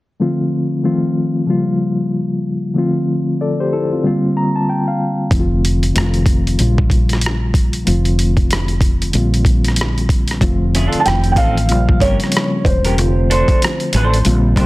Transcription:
0.20 D3 F3 A3 C4 F4
0.83 D#3 F3 A3 C4 F4
1.46 C#3 F3 G3 A#3
1.50 F4
2.74 D3 F3 A3 C4
2.78 F4
3.41 A4 D5
3.60 G4 C5
3.73 E4 A4
3.92 C4 F4
4.03 D3 G3 A#3 C4 F4
4.37 A#5
4.56 A5
4.69 G5
4.88 F5
5.31 F1 D3 F3 A3 C4 E4, kick, closed hi-hat
5.40 F4
5.65 closed hi-hat
5.83 closed hi-hat
5.95 F1 D#3 F3 A3 C4 F4, cross-stick, closed hi-hat
6.14 closed hi-hat
6.26 kick, closed hi-hat
6.47 closed hi-hat
6.57 A#1 C#3 F3 G3 A#3 F4, closed hi-hat
6.78 kick
6.90 kick, closed hi-hat
7.09 cross-stick, closed hi-hat
7.21 closed hi-hat
7.26 cross-stick
7.54 kick, closed hi-hat
7.73 closed hi-hat
7.84 F1 D3 F3 A3 C4 F4, closed hi-hat
8.05 closed hi-hat
8.19 closed hi-hat
8.37 kick, closed hi-hat
8.51 cross-stick, closed hi-hat
8.68 closed hi-hat
8.81 kick, closed hi-hat
9.02 closed hi-hat
9.12 A#1 D3 G3 A#3 C4 F4, closed hi-hat
9.34 closed hi-hat
9.45 kick, closed hi-hat
9.64 cross-stick, closed hi-hat
9.76 closed hi-hat
9.81 cross-stick
9.98 closed hi-hat
10.09 kick, closed hi-hat
10.28 cross-stick, closed hi-hat
10.41 F1 D3 F3 A3 C4 F4, kick, closed hi-hat
10.75 C#4 E4 G#4, closed hi-hat
10.87 D4 F4 A4
10.93 muted fretless electric bass stroke, closed hi-hat
11.00 A5
11.05 F1 D#3 A3 C4 G5, muted clean electric guitar stroke, cross-stick, closed hi-hat
11.24 closed hi-hat
11.32 G5
11.36 A1 C4 D#4 F5, kick, closed hi-hat
11.40 A4
11.57 closed hi-hat
11.69 A#1 C#3 F3 G3 A#3 F4, closed hi-hat
11.89 kick
12.00 G1 C#3 F3 G3 A#3 C4 C#4 G4 A#4 C#5, kick, closed hi-hat
12.09 C#4
12.20 cross-stick, closed hi-hat
12.32 closed hi-hat
12.37 cross-stick
12.65 E1 C5, kick, closed hi-hat
12.85 C#4 G4 A#4, closed hi-hat
12.97 F1 D3 F3 A3 C4 F4, closed hi-hat
13.30 D4 A4 C5, closed hi-hat
13.48 muted fretless electric bass stroke, kick, closed hi-hat
13.62 muted clean electric guitar stroke, cross-stick, closed hi-hat
13.80 closed hi-hat
13.93 A1 D4 A4 C5, closed hi-hat
14.14 closed hi-hat
14.25 A#1 D3 G3 A#3 C4 F4, closed hi-hat
14.56 C2 D3 G3 A#3 C4 D4 G4 C5, kick, closed hi-hat

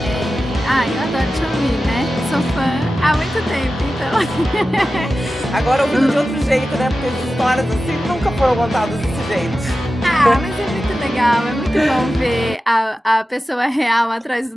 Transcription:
Already playing: E2 B2 E3 G#3 B3 E4 B4
0.06 E1, kick, crash
0.22 E2 E3 G#3 B3 E4, snare, crash
0.38 B1 E2 B2 E3 G#3 B3 E4, kick, crash
0.54 A1 A2 E3 A3 C#4 E4, kick, crash
0.71 A1, crash
0.87 A1 A2 E3 A3 C#4 D#4 E4 D#5, snare, crash
1.03 A1 A2 E3 A3 C#4 E4, crash
1.19 B1 B2 D#3 F#3 B3 D#4 F#4, kick, crash
1.34 B1 D#4 D#5, kick, crash
1.49 B1 B2 D#3 F#3 B3 D#4 D#5, crash
1.53 D#4, snare
1.58 C#4 C#5
1.68 F#2 B2 D#3 F#3 B3 D#4, kick, crash
1.83 E1 E2 B2 E3 G#3 B3 E4 B4, kick, crash
1.87 E3
2.00 E1, crash
2.17 E1 E3 G#3 B3 E4, snare, crash
2.33 E1 E3 G#3 B3 E4, crash
2.49 B1 E3 G#3 B3 E4, kick, snare
2.66 E1, high tom
2.82 E2 E3 G#3 B3 E4, mid tom
2.98 E1 E2 B2 E3 G#3 B3 E4, floor tom
3.14 E1 E2 B2 E3, kick, crash
3.30 E1 E2 B2 E3, crash
3.47 E1 E2 B2 E3, snare, crash
3.63 E1 E2 B2 E3, kick, crash
3.79 E1 E2 B2 E3, kick, crash
3.96 E1 E2 B2 E3, crash
4.12 E1 E2 B2 E3, snare, crash
4.29 E1 E2 B2 E3, snare
4.45 B1 B2 F#3 B3 D#4, kick, crash
4.61 B2 F#3
4.77 B1 B2 F#3 B3 D#4 D#5, snare, crash
4.93 B2 F#3 B3 C#4 D#4 C#5
5.10 B2 F#3 B3 B4, kick, crash
5.26 B1 B2 F#3 B3
5.42 B1 B2 F#3 B3 D#4 B4, snare, crash
5.59 D2 D3 F#3 A3 D4 D5, kick
5.75 D2 D3 A3 D4, crash
5.92 D2 D3 A3 D4 D5
6.08 D3 F#3 A3 D4, snare, crash
6.25 D2 D3 A3
6.41 D2 D3 A3, kick, crash
6.57 D3 F#3 A3 D4
6.74 D2 D3 A3, snare, crash
6.89 E1 E2 B2 E3 G#3 B3 C#4 E4 C#5, kick
7.07 E1 E2 B2 E3 B3 B4, crash
7.23 E2 B2
7.39 E1 E2 B2 E3 G#3 B3 E4, snare, crash
7.56 E2 B2 E3 E4
7.72 E2 B2, kick, crash
7.88 E1 E2 B2 E3 G#3 B3 E4
8.05 E1 E2 B2 G#3 G#4, snare, crash
8.20 C#2 E2 B2 E3 G#3 B3 E4, kick
8.37 E1 E2 B2 E3 F#3 F#4, kick, crash
8.53 E1 E2 B2 E3 E4
8.69 E2 B2 E3 G#3 B3 E4, snare, crash
8.86 E1 E2 B2 D#4 D#5
9.01 E1 E2 B2 E3 E4, kick, crash
9.19 E2 B2 E3 G#3 B3 E4
9.34 E1 E2 B2 E3 E4, snare
9.51 B1 E2 B2 C#4 C#5, floor tom
9.67 B1 B2 F#3 B3 D#4 B4, kick, splash, crash
9.85 B2 F#3
10.01 B1 B2 F#3 B3, snare, crash
10.18 B2 F#3 B3 D#4
10.34 B2 F#3 D#4 D#5, kick, crash
10.51 B1 B2 F#3 B3
10.66 D#2 B2 F#3 G#3 B3 D#4 G#4, snare, crash
10.83 D2 D3 F#3 A3 D4, kick
10.99 D2 D3 F#3 A3 D4 F#4, crash
11.16 D2 D3 A3 D4 D5
11.32 D3 F#3 A3 D4, snare, crash
11.49 D2 D3 A3 C#4 C#5
11.65 D2 D3 A3 D4 D5, kick, crash
11.81 D3 F#3 A3 D4
11.98 D2 D3 E3 A3 E4, snare, crash
12.14 E1 E2 B2 E3 G#3 B3 E4, kick
12.31 E1 E2 B2 E3, crash
12.48 E2 B2

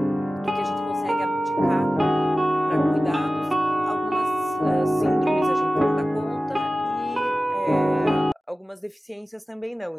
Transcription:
Already playing: D3 G3 G#3 C4 D4 F4
0.48 G#4
1.09 A#4
1.57 D3 G3 C4
1.64 F4
1.96 D#3 G#3 G#4
2.00 C#4 F#4
2.37 F#4
2.72 D#3 G#3
2.76 C#4 D4
2.85 D#4
3.14 G#4
3.51 F#4
4.12 F#4
4.60 D#3 G#3
4.64 C#4 F#4
4.99 D#3 G#3
5.04 C#4 F#4
5.27 D#4
5.42 F#4
5.75 D#3 G#3
5.79 C#4 G#4
6.55 G#4
7.16 B4
7.67 D#3 G#3 C#4
7.73 F#4
8.03 D#3 G#3
8.07 C#4 F#4 G#4

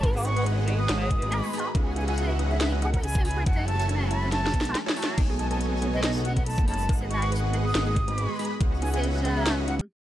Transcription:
0.03 G#1 D#3 G#3 B3 D#4 F#4 G#4 B4 D#5 F#5, kick, closed hi-hat
0.15 G#4
0.25 D#4 C#6, closed hi-hat
0.36 G#3 G#4 B4 D#5 F#5, closed hi-hat
0.46 D#4, closed hi-hat
0.58 G#4
0.68 G#3 D#4 G#4 B4 D#5 F#5, closed hi-hat
0.79 B4 D#6
0.89 G#1 D#4, snare, closed hi-hat
1.01 G#3 G#4 B4 D#5 F#5 D#6
1.11 D#4, kick, closed hi-hat
1.22 G#1 G#3 G#4 B4 D#5 B5, closed hi-hat
1.32 D#4, closed hi-hat
1.44 G#4
1.53 G#3 D#4 G#4 B4 D#5 B5, open hi-hat
1.59 closed hi-hat
1.65 B4
1.75 C#2 E3 C#4 D#4 G#4 B4 E5 F#5, kick, closed hi-hat
1.87 F#4
1.96 D#4 G#5, closed hi-hat
2.08 C#4 G#4 B4 D#5 E5 F#5 G#5, closed hi-hat
2.18 D#4, closed hi-hat
2.29 F#4
2.39 C#4 D#4 G#4 B4 D#5 E5 F#5, closed hi-hat
2.51 G#4 E5
2.61 D#4 E5, snare, closed hi-hat
2.72 C#4 F#4 G#4 B4 D#5 E5 F#5
2.82 D#4 F#5, closed hi-hat
2.93 C#4 G#4 B4 D#5 E5 F#5 B5, kick, closed hi-hat
3.03 C#2 D#4 G#5, closed hi-hat
3.15 F#4, kick
3.25 C#4 D#4 G#4 B4 D#5 E5 G#5 B5, open hi-hat
3.31 closed hi-hat
3.37 G#4
3.46 F#1 G#3 A3 E4 F#4 C#5 E5 F#5 G#5 A5, kick, closed hi-hat
3.58 G#4
3.68 E4 A5, closed hi-hat
3.79 F#4 A4 C#5 E5 G#5 A5, closed hi-hat
3.89 E4, closed hi-hat
4.01 G#4
4.11 E4 F#4 C#5 E5 G#5 A5 B5, closed hi-hat
4.23 A4
4.32 E4 A5, snare, closed hi-hat
4.44 F#4 G#4 C#5 E5 G#5 A5, snare
4.54 B1 E4, kick, closed hi-hat
4.61 snare
4.65 E4, closed hi-hat
4.75 G#4, snare, closed hi-hat
4.86 E4 F#4 C#5 E5 G#5 A5, snare
4.96 C#5, open hi-hat
5.02 snare, closed hi-hat
5.08 E5
5.18 B1 C#3 B3 D#4 G#5, kick, closed hi-hat, crash
5.30 G#4
5.39 D#4 A5, closed hi-hat
5.51 B3 A4 C#5 D#5 G#5 A5, closed hi-hat
5.61 A4, closed hi-hat
5.72 G#4
5.82 B3 D#4 A4 C#5 D#5 G#5, closed hi-hat
5.94 A4 D#5
6.03 D#4 D#5, snare, closed hi-hat
6.15 B3 G#4 A4 C#5 D#5 F#5
6.25 D#4 F#5, closed hi-hat
6.36 B3 A4 C#5 D#5 F#5 B5, kick, closed hi-hat
6.46 A4 A5, closed hi-hat
6.58 F#1 G#4, kick
6.67 B3 D#4 A4 C#5 D#5 A5 B5, open hi-hat
6.74 closed hi-hat
6.79 A4
6.89 G#1 D#3 G#3 B3 D#4 F#4 G#4 B4 D#5 F#5, kick, closed hi-hat
7.01 G#4
7.10 D#4 C#6, closed hi-hat
7.22 G#3 G#4 B4 D#5 F#5, closed hi-hat
7.32 B4, closed hi-hat
7.43 G#4
7.53 G#3 D#4 G#4 B4 D#5 F#5, closed hi-hat
7.65 B4 D#6
7.75 G#1 D#4, snare, closed hi-hat
7.86 G#3 G#4 B4 D#5 F#5 D#6
7.96 D#4, kick, closed hi-hat
8.08 G#1 G#3 G#4 B4 D#5 B5, closed hi-hat
8.18 B4, closed hi-hat
8.29 G#4
8.39 G#3 D#4 G#4 B4 D#5 B5, open hi-hat
8.45 closed hi-hat
8.51 B4
8.60 C#2 E3 C#4 D#4 G#4 D#5 E5 F#5, kick, closed hi-hat
8.72 F#4
8.82 D#4 G#5, closed hi-hat
8.93 C#4 G#4 B4 D#5 E5 F#5 G#5, closed hi-hat
9.04 G#4, closed hi-hat
9.15 F#4
9.25 C#4 D#4 G#4 B4 D#5 E5 F#5, closed hi-hat
9.36 G#4 E5
9.46 D#4 E5, snare, closed hi-hat
9.58 C#4 F#4 G#4 B4 D#5 E5 F#5
9.68 D#4 F#5, closed hi-hat

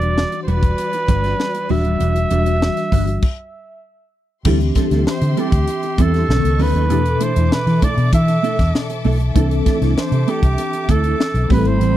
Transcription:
Already playing: E1 E3 G3 D4 F#4 D5
0.01 G3 D4 F#4 B4, closed hi-hat
0.18 snare
0.32 muted clean electric guitar stroke, closed hi-hat
0.42 C5
0.47 E1 G3 D4 F#4 B4, closed hi-hat
0.63 kick, closed hi-hat
0.78 muted clean electric guitar stroke, closed hi-hat
0.93 muted clean electric guitar stroke, closed hi-hat
1.08 G1 G3 D4 F#4 B4, kick, closed hi-hat
1.24 G3 D4 F#4, snare, closed hi-hat
1.39 muted clean electric guitar stroke, snare
1.54 muted clean electric guitar stroke, closed hi-hat
1.69 D#1 E3 G3 D4 F#4 B4 E5, open hi-hat
1.85 G3 D4 F#4 B4, closed hi-hat
2.00 E1 G3 D4 F#4 B4 E5, closed hi-hat
2.16 muted clean electric guitar stroke, closed hi-hat
2.30 E1 E3 G3 D4 F#4 B4, closed hi-hat
2.46 G3 D4 F#4 D5, closed hi-hat
2.62 snare
2.77 muted clean electric guitar stroke, snare, closed hi-hat
2.92 G1 G3 D4 F#4 B4, kick, open hi-hat
3.07 muted clean electric guitar stroke, closed hi-hat
3.22 kick, crash
4.45 D2 E3 G3 C4 D4 E4 G4 A4 E5 C6, kick, crash
4.61 muted clean electric guitar stroke, closed hi-hat
4.75 G3 C4 E4 A4, kick, snare, closed hi-hat
4.91 D2 G3 C4 E4 A4, snare, closed hi-hat
5.06 C5, muted fingered electric bass stroke, snare
5.22 D3, muted clean electric guitar stroke, closed hi-hat
5.37 G3 C4 E4 G4 A4, closed hi-hat
5.52 D2, muted clean electric guitar stroke, kick, closed hi-hat
5.68 muted clean electric guitar stroke, closed hi-hat
5.83 muted clean electric guitar stroke, closed hi-hat
5.98 E2 G3 C4 E4 A4, kick, closed hi-hat
6.13 G3 C4 E4 A4, snare, closed hi-hat
6.29 B1 D3 B3 C#4 A4 D#5 C#6, muted clean electric guitar stroke, snare
6.35 D#3
6.44 C#2, muted clean electric guitar stroke, closed hi-hat
6.59 D2 F#3 C#4 D#4 A4 B4, open hi-hat
6.75 D#2 F#3 C#4 D#4 A4, closed hi-hat
6.90 E2 B2 E3 A3 D4 E4 G4 A4 E5 D6, closed hi-hat
6.99 A4
7.05 muted clean electric guitar stroke, closed hi-hat
7.20 A3 D4 E4 A4 C5, closed hi-hat
7.36 E2 A3 D4 E4 B4, closed hi-hat
7.51 B4, muted fingered electric bass stroke, snare
7.67 E3, muted clean electric guitar stroke, snare, closed hi-hat
7.82 A3 D4 E4 A4 D5, kick, closed hi-hat
7.97 B2, muted clean electric guitar stroke, closed hi-hat
8.13 E3 E5, muted clean electric guitar stroke, kick, closed hi-hat
8.28 muted clean electric guitar stroke, closed hi-hat
8.43 A3 D4 E4 A4, closed hi-hat
8.59 E2, muted clean electric guitar stroke, kick, snare, closed hi-hat
8.75 snare
8.90 muted clean electric guitar stroke, closed hi-hat
9.04 B1 A3 D4 E4 A4, open hi-hat
9.20 muted clean electric guitar stroke, closed hi-hat
9.34 C2 E3 A3 C4 D4 E4 A4 D6, kick, closed hi-hat
9.50 muted clean electric guitar stroke, closed hi-hat
9.66 A3 D4 E4 A4, kick, snare, closed hi-hat
9.81 C2 A3 D4 E4 A4, snare, closed hi-hat
9.98 C5, snare
10.12 C3, muted clean electric guitar stroke, closed hi-hat
10.27 A3 D4 E4 G4 A4, closed hi-hat
10.43 C2, muted clean electric guitar stroke, kick, closed hi-hat
10.58 muted clean electric guitar stroke, closed hi-hat
10.73 muted clean electric guitar stroke, closed hi-hat
10.88 D2 A3 D4 E4 A4, kick, closed hi-hat
11.04 A3 D4 E4 A4, closed hi-hat
11.20 snare
11.34 B1, muted clean electric guitar stroke, closed hi-hat
11.49 A1 G3 A3 C4 E4 G4 B4 C5 B5, kick, open hi-hat
11.58 A4
11.64 G#1 G3 C4 E4 B4 C5, closed hi-hat
11.80 A1 G3 C4 E4 B4, closed hi-hat

